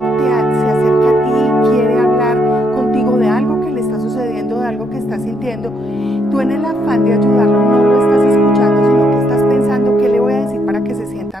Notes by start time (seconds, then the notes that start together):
Already playing: D3 A3 F#4 A4
4.26 C#3
4.54 G#3
5.31 E4
6.09 G#4